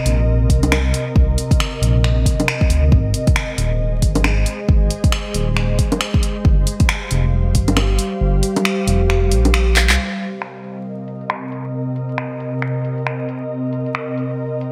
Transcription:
Already playing: ambient pad C3 C4 A#4 D#5
0.06 detuned saw bass A#1, closed hi-hat
0.50 detuned saw bass C2, kick, closed hi-hat
0.63 closed hi-hat, low bongo
0.72 finger snap, low bongo
0.94 closed hi-hat
1.16 detuned saw bass C2, kick
1.38 closed hi-hat
1.51 kick, closed hi-hat
1.60 finger snap
1.82 detuned saw bass A#1, closed hi-hat
2.04 finger snap
2.26 kick, closed hi-hat
2.40 closed hi-hat, low bongo
2.48 finger snap
2.61 kick
2.70 detuned saw bass D2, closed hi-hat
2.92 detuned saw bass G#1, ambient pad G#3 G#4 C5, kick
3.14 closed hi-hat
3.27 kick, closed hi-hat
3.36 finger snap
3.58 detuned saw bass D#1, closed hi-hat
4.02 detuned saw bass G#1, kick, closed hi-hat
4.15 closed hi-hat, low bongo
4.24 finger snap, low bongo
4.46 closed hi-hat
4.69 detuned saw bass G#1, kick
4.90 closed hi-hat
5.04 kick, closed hi-hat
5.12 finger snap
5.34 detuned saw bass D#1, closed hi-hat
5.57 finger snap
5.79 kick, closed hi-hat
5.92 closed hi-hat, low bongo
6.01 finger snap
6.14 kick
6.23 closed hi-hat
6.45 detuned saw bass G1, ambient pad G3 G4 F5, kick
6.67 closed hi-hat
6.80 kick, closed hi-hat
6.89 finger snap
7.11 detuned saw bass F1, closed hi-hat
7.55 detuned saw bass G1, kick, closed hi-hat
7.68 closed hi-hat, low bongo
7.77 finger snap, low bongo
7.99 closed hi-hat
8.21 detuned saw bass G1
8.43 closed hi-hat
8.56 closed hi-hat, low bongo
8.65 finger snap
8.87 detuned saw bass F1, closed hi-hat
9.10 finger snap
9.31 detuned saw bass A#1, closed hi-hat
9.45 closed hi-hat, low bongo
9.54 finger snap
9.76 clap, closed hi-hat
9.89 detuned saw bass C2, clap
9.98 ambient pad C3 C4 A#4 D#5
10.20 closed hi-hat
10.33 closed hi-hat
10.42 finger snap
10.64 closed hi-hat
11.08 closed hi-hat
11.21 closed hi-hat
11.30 finger snap
11.52 closed hi-hat
11.96 closed hi-hat
12.09 closed hi-hat
12.18 finger snap
12.40 closed hi-hat
12.62 finger snap
12.85 closed hi-hat
12.98 closed hi-hat
13.07 finger snap
13.29 closed hi-hat
13.73 closed hi-hat
13.86 closed hi-hat
13.95 finger snap
14.18 closed hi-hat
14.61 closed hi-hat

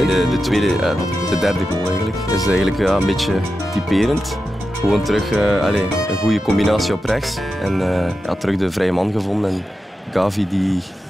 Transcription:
Already playing: fingered electric bass A#1, grand piano F3 F4 A#4, horn section F4 A#4
0.11 high conga, low agogo, claves, maracas
0.25 grand piano D3 D4 D5, high conga, low agogo, maracas
0.40 high conga, low agogo, maracas
0.54 fingered electric bass F2, grand piano F3 F4 A#4, horn section A4 C5, high conga, low agogo, maracas
0.69 horn section F4 A#4, high conga, low conga, low agogo, claves, maracas
0.83 grand piano D3 D4 D5, maracas
0.97 fingered electric bass F2, grand piano F3 F4 A#4, horn section F4 C5, high conga, low timbale, low agogo, maracas
1.12 horn section A4 C5, high conga, low agogo, claves, maracas
1.27 grand piano D#3 D#4 D#5, high conga, maracas
1.41 high conga, low agogo, maracas
1.56 grand piano A3 A4 C5, horn section F4 A4, high conga, low agogo, claves, maracas
1.70 fingered electric bass F2, grand piano D#3 D#4 D#5, horn section A#4 D5, maracas
1.85 horn section A4 C5, high conga, low agogo, maracas
1.99 grand piano A3 A4 C5, horn section F4 A4, high conga, low agogo, claves, maracas
2.14 fingered electric bass A#1, horn section F4 A4, high conga, low timbale, maracas
2.28 grand piano F3 F4 A#4, horn section F4 A#4, high conga, low agogo, maracas
2.42 high conga, low agogo, claves, maracas
2.57 grand piano D3 D4 D5, high conga, low agogo, maracas
2.72 high conga, low agogo, maracas
2.86 fingered electric bass D2, grand piano F3 F4 A#4, horn section A4 C5, high conga, low agogo, maracas
3.00 horn section F4 A#4, high conga, low conga, low agogo, claves, maracas
3.15 grand piano D3 D4 D5, high conga, low conga, maracas
3.30 fingered electric bass F2, grand piano F3 F4 A#4, horn section D4 G4, high conga, low timbale, low agogo, maracas
3.44 high conga, low agogo, claves, maracas
3.59 grand piano D#3 D#4 D#5, horn section C4 F4, high conga, maracas
3.73 high conga, low agogo, maracas
3.87 grand piano A3 A4 C5, high conga, low agogo, claves, maracas
4.02 fingered electric bass C2, grand piano D#3 D#4 D#5, horn section F4 A4, maracas
4.17 high conga, low agogo, maracas
4.31 grand piano A3 A4 C5, high conga, low agogo, claves, maracas
4.45 fingered electric bass A#1, high conga, maracas
4.60 grand piano F3 F4 A#4, low agogo, maracas
4.74 horn section F4 A#4, high conga, low agogo, claves, maracas
4.89 grand piano D3 D4 D5, high conga, low agogo, maracas
5.03 horn section F4 C5, high conga, low agogo, maracas
5.18 fingered electric bass D2, grand piano F3 F4 A#4, high conga, low agogo, maracas
5.33 horn section A#4 D5, high conga, low conga, low agogo, claves, maracas
5.47 grand piano D3 D4 D5, high conga, low conga, maracas
5.61 fingered electric bass F2, grand piano F3 F4 A#4, horn section A#4 D5, high conga, low timbale, low agogo, maracas
5.76 high conga, low agogo, claves, maracas
5.91 fingered electric bass F2, grand piano D#4 F4 A4, horn section C5 D#5, high conga, high timbale, claves, maracas
6.07 horn section C5 D#5
6.36 horn section A4 C5
6.49 fingered electric bass F2, grand piano D#4 F4 A4, horn section F4 A4, high conga, high timbale, claves, maracas
6.64 fingered electric bass F2, grand piano D#4 F4 A4, high conga, high timbale, claves, maracas
6.78 fingered electric bass F2, grand piano D#4 F4 A4, horn section F4 A4, high conga, high timbale, claves, maracas
7.07 fingered electric bass A#1, high conga, low agogo, claves, maracas
7.22 tenor saxophone C3, grand piano A#3 A#4 A#5, high conga, low agogo, maracas
7.36 tenor saxophone D3, grand piano F3 F4 F5, high conga, low agogo, maracas
7.51 fingered electric bass F2, grand piano D4 D5 D6, high conga, low agogo, maracas
7.66 tenor saxophone G3, high conga, low conga, low agogo, claves, maracas
7.80 grand piano A#3 A#4 A#5, high conga, low conga, maracas
7.94 fingered electric bass F2, grand piano D3 D4 D5, high conga, low agogo, maracas
8.09 tenor saxophone F3, high conga, low agogo, claves, maracas
8.24 grand piano D#3 D#4 D#5, high conga, maracas
8.38 high conga, low agogo, maracas
8.52 grand piano A3 A4 A5, high conga, low agogo, claves, maracas
8.67 fingered electric bass C2, grand piano D#4 D#5 D#6, maracas
8.82 high conga, low agogo, maracas
8.96 grand piano A3 A4 A5, high conga, low agogo, claves, maracas
9.11 fingered electric bass F2, high conga, low timbale, maracas
9.25 grand piano D#4 D#5 D#6, high conga, low agogo, maracas

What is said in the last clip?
En de, tweede, ja, de, derde goal eigenlijk, is eigenlijk ja, een beetje typerend. Gewoon terug eh, allee, een goede combinatie op rechts. En eh, ja, terug de vrije man gevonden. En Gavi die,